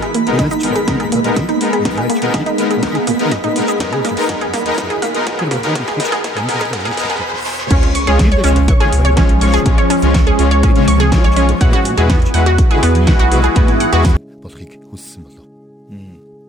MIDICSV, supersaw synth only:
0, 0, Header, 1, 2, 480
1, 0, Start_track
1, 0, Tempo, 487805
1, 1822, Time_signature, 4, 2, 24, 8
1, 13941, End_track
2, 0, Start_track
2, 0, Title_t, "Supersaw synth"
2, 0, Program_c, 0, 81
2, 263, Note_on_c, 0, 56, 70
2, 263, Note_on_c, 0, 59, 64
2, 263, Note_on_c, 0, 63, 65
2, 263, Note_on_c, 0, 70, 78
2, 394, Note_off_c, 0, 56, 0
2, 394, Note_off_c, 0, 59, 0
2, 394, Note_off_c, 0, 63, 0
2, 394, Note_off_c, 0, 70, 0
2, 622, Note_on_c, 0, 56, 76
2, 622, Note_on_c, 0, 59, 72
2, 622, Note_on_c, 0, 63, 71
2, 622, Note_on_c, 0, 70, 82
2, 705, Note_off_c, 0, 56, 0
2, 705, Note_off_c, 0, 59, 0
2, 705, Note_off_c, 0, 63, 0
2, 705, Note_off_c, 0, 70, 0
2, 862, Note_on_c, 0, 56, 80
2, 862, Note_on_c, 0, 59, 75
2, 862, Note_on_c, 0, 63, 73
2, 862, Note_on_c, 0, 70, 92
2, 994, Note_off_c, 0, 56, 0
2, 994, Note_off_c, 0, 59, 0
2, 994, Note_off_c, 0, 63, 0
2, 994, Note_off_c, 0, 70, 0
2, 1223, Note_on_c, 0, 56, 73
2, 1223, Note_on_c, 0, 59, 67
2, 1223, Note_on_c, 0, 63, 66
2, 1223, Note_on_c, 0, 70, 81
2, 1354, Note_off_c, 0, 56, 0
2, 1354, Note_off_c, 0, 59, 0
2, 1354, Note_off_c, 0, 63, 0
2, 1354, Note_off_c, 0, 70, 0
2, 1582, Note_on_c, 0, 56, 81
2, 1582, Note_on_c, 0, 59, 74
2, 1582, Note_on_c, 0, 63, 72
2, 1582, Note_on_c, 0, 70, 88
2, 1665, Note_off_c, 0, 56, 0
2, 1665, Note_off_c, 0, 59, 0
2, 1665, Note_off_c, 0, 63, 0
2, 1665, Note_off_c, 0, 70, 0
2, 1822, Note_on_c, 0, 56, 81
2, 1822, Note_on_c, 0, 59, 74
2, 1822, Note_on_c, 0, 63, 75
2, 1822, Note_on_c, 0, 70, 89
2, 1954, Note_off_c, 0, 56, 0
2, 1954, Note_off_c, 0, 59, 0
2, 1954, Note_off_c, 0, 63, 0
2, 1954, Note_off_c, 0, 70, 0
2, 2183, Note_on_c, 0, 56, 72
2, 2183, Note_on_c, 0, 59, 69
2, 2183, Note_on_c, 0, 63, 67
2, 2183, Note_on_c, 0, 70, 84
2, 2314, Note_off_c, 0, 56, 0
2, 2314, Note_off_c, 0, 59, 0
2, 2314, Note_off_c, 0, 63, 0
2, 2314, Note_off_c, 0, 70, 0
2, 2542, Note_on_c, 0, 56, 80
2, 2542, Note_on_c, 0, 59, 74
2, 2542, Note_on_c, 0, 63, 70
2, 2542, Note_on_c, 0, 70, 87
2, 2625, Note_off_c, 0, 56, 0
2, 2625, Note_off_c, 0, 59, 0
2, 2625, Note_off_c, 0, 63, 0
2, 2625, Note_off_c, 0, 70, 0
2, 2782, Note_on_c, 0, 56, 85
2, 2782, Note_on_c, 0, 59, 78
2, 2782, Note_on_c, 0, 63, 78
2, 2782, Note_on_c, 0, 70, 90
2, 2914, Note_off_c, 0, 56, 0
2, 2914, Note_off_c, 0, 59, 0
2, 2914, Note_off_c, 0, 63, 0
2, 2914, Note_off_c, 0, 70, 0
2, 3143, Note_on_c, 0, 56, 75
2, 3143, Note_on_c, 0, 59, 71
2, 3143, Note_on_c, 0, 63, 70
2, 3143, Note_on_c, 0, 70, 85
2, 3274, Note_off_c, 0, 56, 0
2, 3274, Note_off_c, 0, 59, 0
2, 3274, Note_off_c, 0, 63, 0
2, 3274, Note_off_c, 0, 70, 0
2, 3502, Note_on_c, 0, 56, 83
2, 3502, Note_on_c, 0, 59, 76
2, 3502, Note_on_c, 0, 63, 76
2, 3502, Note_on_c, 0, 70, 92
2, 3585, Note_off_c, 0, 56, 0
2, 3585, Note_off_c, 0, 59, 0
2, 3585, Note_off_c, 0, 63, 0
2, 3585, Note_off_c, 0, 70, 0
2, 3742, Note_on_c, 0, 56, 84
2, 3742, Note_on_c, 0, 59, 77
2, 3742, Note_on_c, 0, 63, 76
2, 3742, Note_on_c, 0, 70, 97
2, 3874, Note_off_c, 0, 56, 0
2, 3874, Note_off_c, 0, 59, 0
2, 3874, Note_off_c, 0, 63, 0
2, 3874, Note_off_c, 0, 70, 0
2, 4103, Note_on_c, 0, 56, 78
2, 4103, Note_on_c, 0, 59, 71
2, 4103, Note_on_c, 0, 63, 72
2, 4103, Note_on_c, 0, 70, 83
2, 4203, Note_off_c, 0, 56, 0
2, 4203, Note_off_c, 0, 59, 0
2, 4203, Note_off_c, 0, 63, 0
2, 4203, Note_off_c, 0, 70, 0
2, 4222, Note_on_c, 0, 56, 87
2, 4222, Note_on_c, 0, 59, 84
2, 4222, Note_on_c, 0, 63, 81
2, 4222, Note_on_c, 0, 70, 96
2, 4354, Note_off_c, 0, 56, 0
2, 4354, Note_off_c, 0, 59, 0
2, 4354, Note_off_c, 0, 63, 0
2, 4354, Note_off_c, 0, 70, 0
2, 4583, Note_on_c, 0, 56, 78
2, 4583, Note_on_c, 0, 59, 70
2, 4583, Note_on_c, 0, 63, 72
2, 4583, Note_on_c, 0, 70, 87
2, 4683, Note_off_c, 0, 56, 0
2, 4683, Note_off_c, 0, 59, 0
2, 4683, Note_off_c, 0, 63, 0
2, 4683, Note_off_c, 0, 70, 0
2, 4702, Note_on_c, 0, 56, 86
2, 4702, Note_on_c, 0, 59, 81
2, 4702, Note_on_c, 0, 63, 82
2, 4702, Note_on_c, 0, 70, 95
2, 4834, Note_off_c, 0, 56, 0
2, 4834, Note_off_c, 0, 59, 0
2, 4834, Note_off_c, 0, 63, 0
2, 4834, Note_off_c, 0, 70, 0
2, 5063, Note_on_c, 0, 56, 76
2, 5063, Note_on_c, 0, 59, 74
2, 5063, Note_on_c, 0, 63, 72
2, 5063, Note_on_c, 0, 70, 89
2, 5163, Note_off_c, 0, 56, 0
2, 5163, Note_off_c, 0, 59, 0
2, 5163, Note_off_c, 0, 63, 0
2, 5163, Note_off_c, 0, 70, 0
2, 5182, Note_on_c, 0, 56, 90
2, 5182, Note_on_c, 0, 59, 81
2, 5182, Note_on_c, 0, 63, 79
2, 5182, Note_on_c, 0, 70, 99
2, 5314, Note_off_c, 0, 56, 0
2, 5314, Note_off_c, 0, 59, 0
2, 5314, Note_off_c, 0, 63, 0
2, 5314, Note_off_c, 0, 70, 0
2, 5543, Note_on_c, 0, 56, 78
2, 5543, Note_on_c, 0, 59, 70
2, 5543, Note_on_c, 0, 63, 73
2, 5543, Note_on_c, 0, 70, 86
2, 5643, Note_off_c, 0, 56, 0
2, 5643, Note_off_c, 0, 59, 0
2, 5643, Note_off_c, 0, 63, 0
2, 5643, Note_off_c, 0, 70, 0
2, 5662, Note_on_c, 0, 56, 90
2, 5662, Note_on_c, 0, 59, 78
2, 5662, Note_on_c, 0, 63, 82
2, 5662, Note_on_c, 0, 70, 96
2, 5794, Note_off_c, 0, 56, 0
2, 5794, Note_off_c, 0, 59, 0
2, 5794, Note_off_c, 0, 63, 0
2, 5794, Note_off_c, 0, 70, 0
2, 5902, Note_on_c, 0, 56, 87
2, 5902, Note_on_c, 0, 59, 82
2, 5902, Note_on_c, 0, 63, 83
2, 5902, Note_on_c, 0, 70, 98
2, 6034, Note_off_c, 0, 56, 0
2, 6034, Note_off_c, 0, 59, 0
2, 6034, Note_off_c, 0, 63, 0
2, 6034, Note_off_c, 0, 70, 0
2, 6142, Note_on_c, 0, 56, 92
2, 6142, Note_on_c, 0, 59, 83
2, 6142, Note_on_c, 0, 63, 83
2, 6142, Note_on_c, 0, 70, 98
2, 6274, Note_off_c, 0, 56, 0
2, 6274, Note_off_c, 0, 59, 0
2, 6274, Note_off_c, 0, 63, 0
2, 6274, Note_off_c, 0, 70, 0
2, 6382, Note_on_c, 0, 56, 90
2, 6382, Note_on_c, 0, 59, 83
2, 6382, Note_on_c, 0, 63, 82
2, 6382, Note_on_c, 0, 70, 100
2, 6514, Note_off_c, 0, 56, 0
2, 6514, Note_off_c, 0, 59, 0
2, 6514, Note_off_c, 0, 63, 0
2, 6514, Note_off_c, 0, 70, 0
2, 6623, Note_on_c, 0, 56, 91
2, 6623, Note_on_c, 0, 59, 81
2, 6623, Note_on_c, 0, 63, 82
2, 6623, Note_on_c, 0, 70, 98
2, 6754, Note_off_c, 0, 56, 0
2, 6754, Note_off_c, 0, 59, 0
2, 6754, Note_off_c, 0, 63, 0
2, 6754, Note_off_c, 0, 70, 0
2, 6862, Note_on_c, 0, 56, 90
2, 6862, Note_on_c, 0, 59, 83
2, 6862, Note_on_c, 0, 70, 105
2, 6863, Note_on_c, 0, 63, 86
2, 6994, Note_off_c, 0, 56, 0
2, 6994, Note_off_c, 0, 59, 0
2, 6994, Note_off_c, 0, 63, 0
2, 6994, Note_off_c, 0, 70, 0
2, 7583, Note_on_c, 0, 56, 86
2, 7583, Note_on_c, 0, 61, 80
2, 7583, Note_on_c, 0, 65, 79
2, 7583, Note_on_c, 0, 73, 97
2, 7714, Note_off_c, 0, 65, 0
2, 7715, Note_off_c, 0, 56, 0
2, 7715, Note_off_c, 0, 61, 0
2, 7715, Note_off_c, 0, 73, 0
2, 7943, Note_on_c, 0, 56, 79
2, 7943, Note_on_c, 0, 61, 71
2, 7943, Note_on_c, 0, 65, 70
2, 7943, Note_on_c, 0, 73, 88
2, 8074, Note_off_c, 0, 56, 0
2, 8074, Note_off_c, 0, 61, 0
2, 8074, Note_off_c, 0, 65, 0
2, 8074, Note_off_c, 0, 73, 0
2, 8302, Note_on_c, 0, 56, 86
2, 8302, Note_on_c, 0, 61, 78
2, 8302, Note_on_c, 0, 65, 77
2, 8302, Note_on_c, 0, 73, 91
2, 8385, Note_off_c, 0, 56, 0
2, 8385, Note_off_c, 0, 61, 0
2, 8385, Note_off_c, 0, 65, 0
2, 8385, Note_off_c, 0, 73, 0
2, 8663, Note_on_c, 0, 56, 100
2, 8663, Note_on_c, 0, 61, 88
2, 8663, Note_on_c, 0, 65, 90
2, 8663, Note_on_c, 0, 73, 110
2, 8745, Note_off_c, 0, 56, 0
2, 8745, Note_off_c, 0, 61, 0
2, 8745, Note_off_c, 0, 65, 0
2, 8745, Note_off_c, 0, 73, 0
2, 9022, Note_on_c, 0, 56, 78
2, 9022, Note_on_c, 0, 61, 70
2, 9022, Note_on_c, 0, 65, 73
2, 9022, Note_on_c, 0, 73, 85
2, 9154, Note_off_c, 0, 56, 0
2, 9154, Note_off_c, 0, 61, 0
2, 9154, Note_off_c, 0, 65, 0
2, 9154, Note_off_c, 0, 73, 0
2, 9262, Note_on_c, 0, 56, 91
2, 9262, Note_on_c, 0, 61, 84
2, 9262, Note_on_c, 0, 65, 90
2, 9262, Note_on_c, 0, 73, 106
2, 9345, Note_off_c, 0, 56, 0
2, 9345, Note_off_c, 0, 61, 0
2, 9345, Note_off_c, 0, 65, 0
2, 9345, Note_off_c, 0, 73, 0
2, 9502, Note_on_c, 0, 56, 86
2, 9502, Note_on_c, 0, 61, 80
2, 9502, Note_on_c, 0, 65, 78
2, 9502, Note_on_c, 0, 73, 94
2, 9634, Note_off_c, 0, 56, 0
2, 9634, Note_off_c, 0, 61, 0
2, 9634, Note_off_c, 0, 65, 0
2, 9634, Note_off_c, 0, 73, 0
2, 9863, Note_on_c, 0, 56, 78
2, 9863, Note_on_c, 0, 61, 70
2, 9863, Note_on_c, 0, 65, 71
2, 9863, Note_on_c, 0, 73, 88
2, 9994, Note_off_c, 0, 56, 0
2, 9994, Note_off_c, 0, 61, 0
2, 9994, Note_off_c, 0, 65, 0
2, 9994, Note_off_c, 0, 73, 0
2, 10223, Note_on_c, 0, 56, 86
2, 10223, Note_on_c, 0, 61, 76
2, 10223, Note_on_c, 0, 65, 78
2, 10223, Note_on_c, 0, 73, 90
2, 10305, Note_off_c, 0, 56, 0
2, 10305, Note_off_c, 0, 61, 0
2, 10305, Note_off_c, 0, 65, 0
2, 10305, Note_off_c, 0, 73, 0
2, 10583, Note_on_c, 0, 56, 98
2, 10583, Note_on_c, 0, 61, 89
2, 10583, Note_on_c, 0, 65, 90
2, 10583, Note_on_c, 0, 73, 113
2, 10665, Note_off_c, 0, 56, 0
2, 10665, Note_off_c, 0, 61, 0
2, 10665, Note_off_c, 0, 65, 0
2, 10665, Note_off_c, 0, 73, 0
2, 10943, Note_on_c, 0, 56, 79
2, 10943, Note_on_c, 0, 61, 69
2, 10943, Note_on_c, 0, 65, 72
2, 10943, Note_on_c, 0, 73, 86
2, 11074, Note_off_c, 0, 56, 0
2, 11074, Note_off_c, 0, 61, 0
2, 11074, Note_off_c, 0, 65, 0
2, 11074, Note_off_c, 0, 73, 0
2, 11182, Note_on_c, 0, 56, 98
2, 11183, Note_on_c, 0, 61, 88
2, 11183, Note_on_c, 0, 65, 85
2, 11183, Note_on_c, 0, 73, 103
2, 11265, Note_off_c, 0, 56, 0
2, 11265, Note_off_c, 0, 61, 0
2, 11265, Note_off_c, 0, 65, 0
2, 11265, Note_off_c, 0, 73, 0
2, 11423, Note_on_c, 0, 56, 86
2, 11423, Note_on_c, 0, 64, 78
2, 11423, Note_on_c, 0, 66, 82
2, 11423, Note_on_c, 0, 71, 96
2, 11554, Note_off_c, 0, 56, 0
2, 11554, Note_off_c, 0, 64, 0
2, 11554, Note_off_c, 0, 66, 0
2, 11554, Note_off_c, 0, 71, 0
2, 11783, Note_on_c, 0, 56, 79
2, 11783, Note_on_c, 0, 64, 71
2, 11783, Note_on_c, 0, 66, 73
2, 11783, Note_on_c, 0, 71, 87
2, 11914, Note_off_c, 0, 56, 0
2, 11914, Note_off_c, 0, 64, 0
2, 11914, Note_off_c, 0, 66, 0
2, 11914, Note_off_c, 0, 71, 0
2, 12142, Note_on_c, 0, 56, 85
2, 12142, Note_on_c, 0, 64, 77
2, 12142, Note_on_c, 0, 66, 77
2, 12142, Note_on_c, 0, 71, 93
2, 12225, Note_off_c, 0, 56, 0
2, 12225, Note_off_c, 0, 64, 0
2, 12225, Note_off_c, 0, 66, 0
2, 12225, Note_off_c, 0, 71, 0
2, 12503, Note_on_c, 0, 56, 99
2, 12503, Note_on_c, 0, 64, 88
2, 12503, Note_on_c, 0, 66, 90
2, 12503, Note_on_c, 0, 71, 107
2, 12585, Note_off_c, 0, 56, 0
2, 12585, Note_off_c, 0, 64, 0
2, 12585, Note_off_c, 0, 66, 0
2, 12585, Note_off_c, 0, 71, 0
2, 12863, Note_on_c, 0, 56, 80
2, 12863, Note_on_c, 0, 64, 71
2, 12863, Note_on_c, 0, 66, 70
2, 12863, Note_on_c, 0, 71, 86
2, 12995, Note_off_c, 0, 56, 0
2, 12995, Note_off_c, 0, 64, 0
2, 12995, Note_off_c, 0, 66, 0
2, 12995, Note_off_c, 0, 71, 0
2, 13103, Note_on_c, 0, 56, 93
2, 13103, Note_on_c, 0, 64, 85
2, 13103, Note_on_c, 0, 66, 87
2, 13103, Note_on_c, 0, 71, 104
2, 13185, Note_off_c, 0, 56, 0
2, 13185, Note_off_c, 0, 64, 0
2, 13185, Note_off_c, 0, 66, 0
2, 13185, Note_off_c, 0, 71, 0
2, 13343, Note_on_c, 0, 56, 88
2, 13343, Note_on_c, 0, 64, 79
2, 13343, Note_on_c, 0, 66, 81
2, 13343, Note_on_c, 0, 71, 92
2, 13474, Note_off_c, 0, 56, 0
2, 13474, Note_off_c, 0, 64, 0
2, 13474, Note_off_c, 0, 71, 0
2, 13475, Note_off_c, 0, 66, 0
2, 13703, Note_on_c, 0, 71, 85
2, 13704, Note_on_c, 0, 56, 80
2, 13704, Note_on_c, 0, 64, 72
2, 13704, Note_on_c, 0, 66, 74
2, 13834, Note_off_c, 0, 56, 0
2, 13834, Note_off_c, 0, 64, 0
2, 13834, Note_off_c, 0, 66, 0
2, 13834, Note_off_c, 0, 71, 0
2, 13941, End_track
0, 0, End_of_file